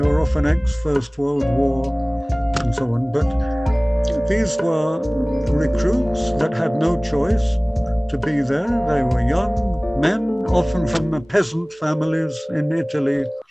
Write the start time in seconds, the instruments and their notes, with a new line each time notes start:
0.03 sub bass C#2, felt piano C5, kick, closed hi-hat
0.48 sub bass C2, kick, shaker
0.95 cross-stick, closed hi-hat
1.36 vibraphone C#4 C5, shaker
1.41 sub bass A#1, felt piano C#5, vibraphone D#5 F5
1.84 closed hi-hat
2.29 sub bass G#1, felt piano F5, kick, closed hi-hat, shaker
2.76 cross-stick, closed hi-hat
3.19 sub bass C2, vibraphone C#4 C5, kick, shaker
3.24 vibraphone D#5 G5
3.66 sub bass A#1, vibraphone A#3 A4, kick, closed hi-hat
3.71 vibraphone C5 D5
4.12 shaker
4.58 cross-stick, closed hi-hat
4.83 tine electric piano C5
5.03 sub bass A1, tine electric piano D4 A#4, shaker
5.27 vibraphone A#3 A4
5.31 vibraphone C5 D5
5.47 tine electric piano C4 A4, kick, closed hi-hat
5.73 tine electric piano A3 F4
5.92 vibraphone A3 A4, closed hi-hat, shaker
5.97 vibraphone C5 D#5
6.06 vibraphone F5
6.20 sub bass A1
6.40 cross-stick, closed hi-hat
6.85 sub bass A1, shaker
7.30 sub bass A#1, kick, closed hi-hat
7.76 sub bass A1, kick, shaker
8.22 cross-stick, closed hi-hat
8.65 sub bass G1, vibraphone A#3 A4, shaker
8.69 vibraphone C5 F5
9.11 kick, closed hi-hat
9.56 sub bass F1, kick, shaker
9.83 tine electric piano F4 D5
10.03 tine electric piano D4 A#4, cross-stick, closed hi-hat
10.28 tine electric piano C4 A4
10.46 sub bass A1, vibraphone A#3 A4, kick, shaker
10.50 vibraphone C5 D5
10.74 tine electric piano A3 F4
11.42 vibraphone A4
11.80 vibraphone D5
11.87 vibraphone C5
12.78 vibraphone C5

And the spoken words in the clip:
were often ex First World War and so on. But these were recruits that had no choice to be there. They were young men, often from peasant families in Italy,